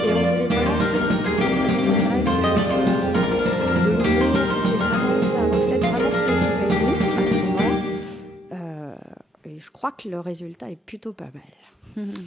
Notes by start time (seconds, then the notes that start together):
Already playing: F4 A#4 D5
0.05 F2 F3 F4 D5
0.15 F4 D5
0.22 F4 A#4 D5
0.36 F4 A#4 D5
0.50 D#2 D#3 A#3 G4, riq
0.61 F4 D5
0.66 D#4 G4 A#4 C5
0.80 D4 D#4 G4 A#4, riq
0.94 A#1 A#3 D#4 A#4, riq
1.10 D#4 G4 A#4, riq
1.24 D#2 C4 D#4 G4 G#4 A#4
1.38 C2 C3 A#3 G4, riq
1.46 A#3 G4
1.53 A#3 C4 D#4 G4
1.60 A#3 G4
1.68 A#3 C4 D#4 G4, riq
1.74 A#3
1.78 G2 G3 G4
1.83 A#3 G4, riq
1.90 A#3 G4
1.98 A#3 C4 D#4 G4, riq
2.11 D#2 A#3 C4 D#4
2.26 F2 F3 F4 C5, riq
2.41 F4 G4 G#4 D#5
2.56 F4 G4 G#4 D5, riq
2.69 C2 C3 F4 C5, riq
2.86 F4 G4 G#4, riq
2.99 F2 F4 G4 G#4
3.14 A#1 A#3 F4 A#4, riq
3.23 D4 A#4
3.31 D4 F4 A#4 C5, riq
3.39 D4 A#4
3.45 D4 F4 A#4 C5, riq
3.53 D4 A#4
3.58 F2 F3 D4 A#4
3.67 D4 A#4
3.75 D4 F4 A#4 C5, riq
3.89 D2 F4 A#4 C5
4.00 D#2 C4 G#4
4.04 D#3 A#3 G4, riq
4.20 D#4 G4 A#4 C5
4.34 D4 D#4 G4 A#4, riq
4.48 A#1 A#3 D#4 C5, riq
4.64 D#4 G4 A#4, riq
4.78 D#2 D4 D#4 G4 A#4
4.92 G#1 G#3 C4 G#4, riq
5.08 G#4 A#4 C5
5.22 G#4 A#4 C5, riq
5.36 D#2 D#3, riq
5.52 G#4 A#4 C5, riq
5.66 F2 G#4 A#4 C5
5.81 A#1 G#3 A#3 F4, riq
5.96 D4 G#4 A#4 D5
6.11 D4 G#4 A#4 D5
6.25 F2 F3 D4 G#4, riq
6.41 G#4 A#4 D5, riq
6.55 A#1 G#4 A#4 D5
6.70 D#2 D#3 A#3 G4, riq
6.79 A#3 G4
6.84 A#3 D4 D#4 G4
6.94 A#3 G4
7.00 A#3 D4 D#4 G4, riq
7.09 A#3 G4
7.14 A#1 A#3 G4, riq
7.24 A#3 G4
7.30 A#3 D4 D#4 G4, riq
7.44 D4 D#4 G4
7.58 D#2 D#3 A#3 D4 D#4 G4, riq